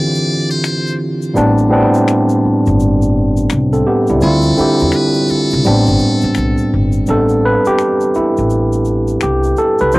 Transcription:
Already playing: tine electric piano D3 E3 C4 E4 F4 G4, muted trumpet D5
0.15 shaker
0.50 muted trumpet C5, shaker
0.64 finger snap, shaker
0.87 shaker
1.22 shaker
1.34 upright bass A1, tine electric piano A2 G3 B3 C4 D4, shaker
1.58 shaker
1.69 tine electric piano A2 G3 B3 C4 D4
1.94 shaker
2.08 finger snap, shaker
2.29 shaker
2.45 muted upright bass stroke
2.66 upright bass G1, shaker
2.80 shaker
3.02 shaker
3.37 shaker
3.50 upright bass C2, finger snap, shaker
3.73 tine electric piano C4 A4, shaker
3.87 tine electric piano B3 G4
4.07 upright bass C2, tine electric piano G3 E4, shaker
4.21 upright bass D2, tine electric piano D3 C4 E4 F4, muted trumpet A4, shaker
4.42 shaker
4.57 tine electric piano D3 C4 E4 G4, muted upright bass stroke, shaker
4.79 upright bass E2, shaker
4.92 muted trumpet B4, finger snap, shaker
5.14 shaker
5.28 muted trumpet A4, muted upright bass stroke, shaker
5.51 upright bass C2, shaker
5.64 upright bass A1, tine electric piano A2 G3 B3 C4 D4, shaker
5.86 upright bass G1, shaker
5.99 shaker
6.21 upright bass A1, shaker
6.35 upright bass B1, finger snap, shaker
6.58 shaker
6.74 upright bass G1
6.92 shaker
7.07 upright bass A1, tine electric piano G3 B3 C4 D4 A4, shaker
7.29 shaker
7.46 tine electric piano B4
7.65 tine electric piano G4, muted upright bass stroke, shaker
7.79 finger snap, shaker
8.01 shaker
8.14 tine electric piano E4, muted upright bass stroke, shaker
8.37 upright bass A1, shaker
8.50 shaker
8.72 shaker
8.85 shaker
9.08 shaker
9.21 upright bass C2, tine electric piano G4, finger snap, shaker
9.43 shaker
9.57 tine electric piano A4, shaker
9.79 upright bass C2, tine electric piano B4, shaker
9.92 upright bass D2, tine electric piano F3 C4 E4 C5, shaker

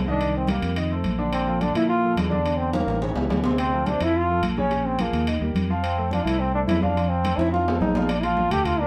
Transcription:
Already playing: fingered electric bass C2
0.06 grand piano D#3 D#4 D#5, high conga
0.10 trombone D4
0.20 grand piano D#3 D#4 D#5, high conga, high timbale
0.34 trombone C4, high conga
0.47 grand piano G3 G4 A#4, trombone A#3, high conga, high timbale
0.62 fingered electric bass F2, high timbale
0.75 grand piano D#3 D#4 D#5, high conga, high timbale
0.89 grand piano A3 A4 C5, high conga
1.04 fingered electric bass A#1, high conga, high timbale
1.18 grand piano D3 D4 D5
1.33 trombone C4, high timbale
1.47 grand piano F3 F4 A4, high conga
1.61 grand piano D3 D4 D5, trombone D4, high conga, high timbale
1.75 fingered electric bass A#2, grand piano F3 F4 A4, trombone E4, high conga, high timbale
1.89 trombone F4, high conga
2.03 grand piano F3 F4 A4, high conga
2.16 fingered electric bass E2, high conga, high timbale, low timbale
2.30 grand piano D3 D4 D5, trombone D4, high conga
2.46 grand piano D3 D4 D5, high conga, high timbale
2.58 trombone C4, high conga
2.73 grand piano G3 G4 A#4, trombone A#3, high conga, high timbale
2.87 fingered electric bass A1, high timbale
3.02 grand piano C#3 C#4 C#5, high conga, high timbale
3.16 fingered electric bass C#2, grand piano E3 E4 G4, high conga, low timbale
3.29 fingered electric bass D2, high conga, low timbale
3.44 grand piano C3 C4 C5, low timbale
3.58 trombone C4, high conga, high timbale
3.72 grand piano F3 F4 A4, high conga
3.86 grand piano C3 C4 C5, trombone D4, high conga, high timbale
4.00 fingered electric bass F2, grand piano F3 F4 A4, trombone E4, high conga, high timbale
4.15 trombone F4, high conga
4.29 grand piano F3 F4 A4, high conga
4.42 fingered electric bass A#1, high conga, high timbale
4.57 grand piano C#3 C#4 C#5, trombone C#4, high conga
4.71 grand piano C#3 C#4 C#5, high timbale
4.85 trombone C4, high conga
4.99 grand piano F3 F4 G#4, trombone A#3, high conga, high timbale
5.13 fingered electric bass D#2, high conga, high timbale
5.27 grand piano D#3 D#4 D#5, high conga, high timbale
5.41 fingered electric bass D#2, grand piano G3 G4 A#4, high conga
5.54 fingered electric bass F2, high conga, high timbale
5.70 grand piano F3 F4 F5
5.83 trombone C4, high timbale
5.97 grand piano A3 A4 C5, high conga
6.11 grand piano F3 F4 F5, trombone D4, high conga, high timbale
6.25 fingered electric bass C2, grand piano A3 A4 C5, trombone E4, high conga, high timbale
6.39 trombone C4, high conga
6.54 grand piano A3 A4 C5, trombone D4, high conga
6.67 fingered electric bass F2, trombone E4, high conga, high timbale, low timbale
6.82 grand piano F3 F4 F5, trombone D4, high conga
6.97 grand piano F3 F4 F5, high conga, high timbale
7.09 trombone C4, high conga
7.24 grand piano A3 A4 C5, high conga, high timbale
7.38 fingered electric bass F2, trombone E4, high conga, high timbale
7.52 grand piano F3 F4 F5, trombone F4, high conga, high timbale
7.67 grand piano A3 A4 C5, high conga, low timbale
7.81 fingered electric bass A#1, trombone D#4, high conga, low timbale
7.95 grand piano F3 F4 F5, high conga, low timbale
8.09 trombone D4, high conga, high timbale
8.23 grand piano F3 F4 F5, trombone F4, high conga, high timbale
8.37 high conga, low timbale
8.51 fingered electric bass D2, grand piano A3 A4 A5, trombone G4, low conga, high timbale
8.65 trombone F4, high conga, low conga, high timbale
8.79 grand piano A#3 A#4 A#5, trombone D4, high conga

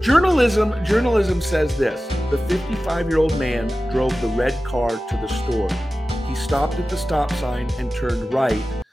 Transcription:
Already playing: synth texture G4, soft synth lead A4
0.09 sub bass C2, harpsichord B2 G3 D4 E4, ambient pad G4 E5 G5 B5, soft synth lead C5, kick, open hi-hat
0.31 clean electric guitar A3, closed hi-hat
0.49 clean electric guitar B3, soft synth lead E5, open hi-hat
0.71 clean electric guitar A3
0.89 clean electric guitar D4, soft synth lead D5, snare, open hi-hat
1.11 clean electric guitar A3
1.29 soft synth lead C5, kick, open hi-hat
1.51 closed hi-hat
1.69 kick, open hi-hat
1.91 clean electric guitar A3
2.09 sub bass C2, harpsichord B2 G3 D4 E4, clean electric guitar B3, snare, open hi-hat
2.31 clean electric guitar A3
2.50 sub bass G1, clean electric guitar D4, snare, open hi-hat
2.71 clean electric guitar A3, snare
2.90 soft synth lead B4, open hi-hat
3.11 sub bass G1, closed hi-hat
3.29 harpsichord A3 B3 D4 F4, soft synth lead D5, ambient pad F5 A5 B5, kick, open hi-hat
3.51 clean electric guitar A3
3.69 clean electric guitar B3, soft synth lead F5, open hi-hat
3.92 clean electric guitar A3, snare
4.09 clean electric guitar D4, snare, open hi-hat
4.32 clean electric guitar A3
4.49 open hi-hat
4.89 soft synth lead G5, open hi-hat
5.11 clean electric guitar A3, kick
5.29 sub bass B1, harpsichord A3 B3 D4 G4, clean electric guitar B3, open hi-hat
5.51 clean electric guitar A3, closed hi-hat
5.69 clean electric guitar D4, snare, open hi-hat
5.91 clean electric guitar A3, closed hi-hat
6.09 harpsichord A3 B3 D4 G4, kick, open hi-hat
6.49 sub bass A1, harpsichord B2 G3 E4, ambient pad A4 G5 A5, soft synth lead C5, kick, open hi-hat
6.71 clean electric guitar A3, closed hi-hat
6.89 clean electric guitar B3, soft synth lead D5, open hi-hat
7.12 clean electric guitar A3
7.29 clean electric guitar D4, soft synth lead C5, snare, open hi-hat
7.52 clean electric guitar A3
7.69 soft synth lead B4, kick, open hi-hat
7.91 closed hi-hat
8.09 kick, open hi-hat
8.32 clean electric guitar A3
8.49 sub bass A1, harpsichord G3 B3 E4, clean electric guitar B3, snare, open hi-hat
8.71 clean electric guitar A3

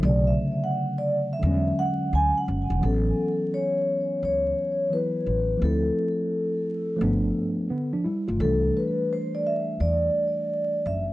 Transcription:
0.00 upright bass B1, tine electric piano D3 F#3
0.04 tine electric piano C#3 A3, vibraphone D5
0.27 vibraphone E5
0.64 vibraphone F#5
0.98 vibraphone D5
1.33 vibraphone E5
1.39 upright bass E2, tine electric piano D3 F#3
1.44 tine electric piano G3 C#4
1.50 tine electric piano G#3
1.79 vibraphone F#5
2.13 upright bass D2, vibraphone G#5
2.38 vibraphone F#5
2.48 upright bass F#1
2.70 upright bass E1
2.79 tine electric piano E3 F#3
2.83 upright bass A1, tine electric piano B3 C#4, vibraphone A4
3.54 vibraphone C#5
4.23 upright bass C#2, vibraphone C#5
4.90 tine electric piano E3 F#3 B3 E4, vibraphone B4
5.26 upright bass A1
5.57 tine electric piano F3 A3
5.62 upright bass D2, tine electric piano C4 E4, vibraphone A4
6.96 tine electric piano F3 A3
7.01 upright bass G1, tine electric piano B3 D4
7.70 tine electric piano D3 B3
7.93 tine electric piano F3 D4
8.05 tine electric piano G3 E4
8.28 upright bass G1, tine electric piano A3 F4
8.37 upright bass C2, tine electric piano D#3 G3, vibraphone A4
8.42 tine electric piano E3 A3 D4
8.77 vibraphone B4
9.13 vibraphone C5
9.35 vibraphone D5
9.47 vibraphone E5
9.80 upright bass E2, vibraphone D5
10.86 upright bass F#1, vibraphone E5

